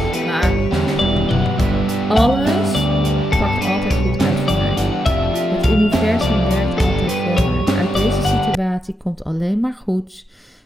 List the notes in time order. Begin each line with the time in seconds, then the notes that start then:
Already playing: E3 B3 E4 G4 A4
0.13 E3 B3 E4 G4 B4, closed hi-hat
0.42 G1 G3 C#5, kick, closed hi-hat
0.71 E2 D3 E3 B3 E4 G4, snare
0.87 snare
0.99 E1 E3 B3 E4 G4 D5, high tom
1.16 mid tom
1.29 F#1 E3 F#3 B3 E4 G4 F#5, mid tom
1.46 floor tom
1.58 G1 G2 G3 B3 D4 G4 E5, kick, closed hi-hat
1.63 B4
1.88 G3 B3 D4 G4 B4, closed hi-hat
2.16 D2 G3 F#5, kick, closed hi-hat
2.45 G2 G3 B3 D4 G4 E5, snare, closed hi-hat
2.74 D2 D3 G3 B3 D4 G4 D5, closed hi-hat
3.03 G3 B3 D4 G4, closed hi-hat
3.32 G2 G3 B3 D4 G4 A4, kick, closed hi-hat
3.61 G3 B3 D4 G4 B4, closed hi-hat
3.90 B1 G3 C#5, kick, closed hi-hat
4.20 G2 C#3 G3 B3 D4 G4, snare, closed hi-hat
4.48 G1 D3 G3 B3 D4 G4 D5, closed hi-hat
4.77 G1 E3 G3 B3 D4 G4 F#5, closed hi-hat
5.05 F1 F3 A3 C4 D4 F4 A4 E5, kick, closed hi-hat
5.09 G4
5.34 F3 C4 F4 G4 A4, closed hi-hat
5.63 C2 A3 F5, kick, closed hi-hat
5.92 F2 F3 B3 C4 F4 A4 E5, snare, closed hi-hat
6.09 D4
6.20 C2 F3 C4 F4 A4 D5, closed hi-hat
6.50 F3 C4 F4 A4, closed hi-hat
6.78 G1 G2 G3 B3 D4 G4 A4, kick, closed hi-hat
7.07 G3 B3 D4 G4 B4, closed hi-hat
7.37 B1 G3 C#5, kick, closed hi-hat
7.67 G2 G3 B3 D4 G4, snare, closed hi-hat
7.95 G1 D3 G3 B3 D4 G4 D5, closed hi-hat
8.25 G1 G3 B3 D4 G4 F#5, closed hi-hat